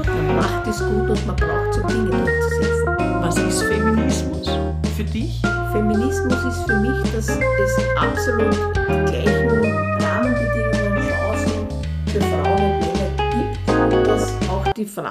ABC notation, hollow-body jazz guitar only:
X:1
M:4/4
L:1/8
Q:"Swing" 1/4=163
K:Ab
V:1 name="Hollow-body jazz guitar"
z [_G,B,C] z6 | z3 [_G,B,C] z4 | [^F,CE]2 [F,CE]3 [F,CE]3 | [E,G,DF] z6 z |
z6 z [A,C=D] | z3 [A,C=D] z [A,CD] z2 | [E,G,DF] z [E,G,DF]3 z3 | z3 [A,C=D] z [A,CD]3 |
z2 _G =G G3 A- | A z E _G G3 =G |]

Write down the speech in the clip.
Na, Macht ist gut und man braucht sie, um Dinge durchzusetzen. Was ist Feminismus für dich? Feminismus ist für mich, dass es absolut die gleichen Rahmenbedingungen, Chancen für Frauen und Männer gibt und dass auch die,